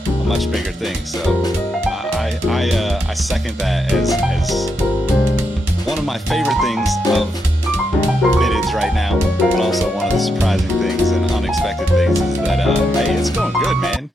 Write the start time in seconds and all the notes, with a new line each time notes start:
0.05 C2 E3 A3 D4 G4, ride
0.25 F3 A#3 D#4 G#4, kick
0.35 D#2, hi-hat pedal, ride
0.54 snare, ride
0.65 F2, ride
0.84 snare
0.95 D#2, hi-hat pedal, ride
1.13 snare, ride
1.24 F2 G3 C4 F4 A#4, ride
1.43 snare
1.54 G2 D#5, hi-hat pedal, ride
1.74 F5
1.83 G#2 G5, ride
2.04 D#5
2.12 D#2, hi-hat pedal, ride
2.31 ride
2.42 F2 F3 A#3 D#4 G#4, ride
2.71 G2, snare, hi-hat pedal, ride
2.90 muted upright bass stroke, kick, ride
3.00 D#2, ride
3.19 kick, ride
3.30 D2, hi-hat pedal, ride
3.49 ride
3.60 C2, ride
3.89 G#1 F3 A#3 D#4 G#4, hi-hat pedal, ride
3.94 D#5
4.08 F5, snare, ride
4.18 F1, ride
4.23 G5
4.38 D#5, kick
4.48 G1 G3 C4 F4 A#4, hi-hat pedal, ride
4.67 ride
4.78 G#1 G3 C4 F4 A#4, ride
5.08 C2 G#3 D4 G4 C5, hi-hat pedal, ride
5.27 ride
5.37 D#2, ride
5.57 kick
5.67 F2, hi-hat pedal, ride
5.77 snare
5.86 muted upright bass stroke, snare
5.96 G#2, ride
6.26 A#2 G#5, hi-hat pedal, ride
6.45 A#5, ride
6.55 G#2 B5
6.59 C6
6.77 G#5
6.85 G2, hi-hat pedal, ride
7.05 G#3 D4 G4 C5, snare, ride
7.15 F2, ride
7.34 snare
7.44 D#2, hi-hat pedal, ride
7.63 D6, snare, ride
7.74 G2, ride
7.79 C6
7.92 D#3 G#3 D4 G4 D#5, kick
8.03 C2, hi-hat pedal, ride
8.08 G5
8.21 F#3 C4 F4 A#4 C6
8.32 D#2, ride
8.37 C#6
8.52 A#5, muted upright bass stroke, kick
8.62 C#2, hi-hat pedal, ride
8.67 G#5
8.81 G5, ride
8.91 D#2
8.95 F#5
9.10 D#3 G#3 C#4 F#4 A#4, kick
9.21 F2 C#5, hi-hat pedal, ride
9.39 F#3 C4 F4 A#4 F5, ride
9.50 F#2, ride
9.54 F#5
9.62 snare
9.71 D#5, snare
9.80 G#2 C#5, hi-hat pedal, ride
10.00 F5, ride
10.09 A#2 D#3 G#3 C#4 F#4, ride
10.14 F#5
10.39 F#2, hi-hat pedal, ride
10.59 kick, ride
10.69 D#2 F3 A#3 D#4 F#4, ride
10.88 snare
10.98 F2 A#3 D#4 F4 F#4, hi-hat pedal, ride
11.28 C#2, snare, ride
11.47 G#5, kick
11.57 D#2, hi-hat pedal, ride
11.61 F5
11.79 C#5
11.87 F2 C5, ride
12.06 D#3 G#3 C#4 F4
12.16 C#2, hi-hat pedal, ride
12.20 F#5
12.35 E5, ride
12.45 C2, ride
12.50 F5
12.65 D#3 G#3 C#4 G#4
12.75 C#2, hi-hat pedal, ride
12.79 C#5
12.94 F5, snare, ride
13.05 D#2 D#3 G#3 C#4 F4 F#5, ride
13.16 snare
13.25 snare
13.34 A#1 D#6, hi-hat pedal, ride
13.55 C6
13.64 C2 C#6, ride
13.83 F5, muted upright bass stroke, snare
13.93 C#2, hi-hat pedal, ride